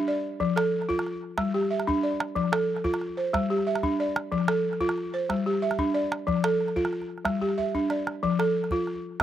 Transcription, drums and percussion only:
0.40 calabash thump
0.57 calabash click
0.82 calabash click
0.90 calabash thump
0.99 calabash click
1.06 calabash click
1.38 calabash thump, calabash click
1.80 calabash click
1.89 calabash thump
2.20 calabash click
2.36 calabash thump
2.53 calabash click
2.77 calabash click
2.85 calabash thump
2.94 calabash click
3.01 calabash click
3.34 calabash thump, calabash click
3.75 calabash click
3.83 calabash thump
4.16 calabash click
4.32 calabash thump
4.48 calabash click
4.73 calabash click
4.81 calabash thump
4.89 calabash click
4.98 calabash click
5.30 calabash thump, calabash click
5.71 calabash click
5.79 calabash thump
6.12 calabash click
6.28 calabash thump, calabash click
6.44 calabash click
6.61 calabash click
6.68 calabash click
6.77 calabash thump
6.85 calabash click
6.93 calabash click
7.02 calabash click
7.18 calabash click
7.25 calabash thump, calabash click
7.42 calabash thump
7.59 calabash thump
7.75 calabash thump
7.90 calabash click
8.07 calabash click
8.24 calabash thump
8.40 calabash click
8.64 calabash click
8.71 calabash thump
8.87 calabash click

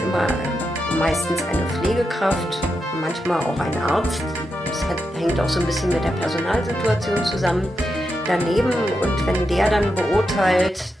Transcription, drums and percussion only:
0.14 high conga, low conga
0.29 high conga, high timbale, low timbale, maracas
0.44 high conga, high timbale, maracas
0.60 high conga, maracas
0.75 high conga, high timbale, maracas
0.91 high conga, maracas
1.07 high timbale, maracas
1.22 high conga, maracas
1.38 high conga, high timbale, maracas
1.53 high conga, low timbale, maracas
1.69 high conga, high timbale, maracas
1.84 high conga, high timbale, maracas
2.31 high conga, high timbale, maracas
2.62 high conga, high timbale, maracas
3.09 high conga, high timbale, maracas
3.25 high conga, high timbale, maracas
3.40 high conga, high timbale, low timbale, maracas
3.56 high conga, maracas
3.72 high conga, high timbale, maracas
3.88 high conga, high timbale, maracas
4.03 high conga, low timbale, maracas
4.18 high conga, high timbale, maracas
4.34 high conga, high timbale, maracas
4.51 high conga, maracas
4.66 high conga, high timbale, low timbale, maracas
4.82 high conga, high timbale, maracas
4.98 high conga, high timbale, maracas
5.13 high conga, maracas
5.29 high conga, high timbale, low timbale, maracas
5.44 high conga, maracas
5.60 high conga, high timbale, maracas
5.75 high conga, high timbale, maracas
5.90 high conga, high timbale, low timbale, maracas
6.06 high conga, maracas
6.22 high conga, high timbale, maracas
6.38 high conga, high timbale, maracas
6.53 high conga, low timbale, maracas
6.69 high conga, high timbale, maracas
6.84 high conga, high timbale, maracas
7.01 high conga, maracas
7.16 high conga, high timbale, low timbale, maracas
7.31 high conga, high timbale, maracas
7.47 high conga, high timbale, maracas
7.64 high conga, maracas
7.78 high conga, high timbale, low timbale, maracas
7.94 high conga, maracas
8.09 high conga, high timbale, maracas
8.24 high conga, high timbale, maracas
8.40 high conga, high timbale, low timbale, maracas
8.56 high conga, maracas
8.71 high conga, high timbale, maracas
8.87 high conga, high timbale, maracas
9.02 high conga, low timbale, maracas
9.18 high conga, high timbale, maracas
9.34 high conga, high timbale, maracas
9.50 high conga, maracas
9.66 high conga, high timbale, low timbale, maracas
9.82 high conga, high timbale, maracas
9.97 high conga, high timbale, maracas
10.13 high conga, maracas
10.28 high conga, high timbale, low timbale, maracas
10.44 high conga, maracas
10.59 high conga, high timbale, maracas

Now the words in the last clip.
immer äh, meistens eine Pflegekraft, manchmal auch ein Arzt. Hat, hängt auch so ein bisschen mit der Personalsituation zusammen daneben. Und wenn der dann beurteilt,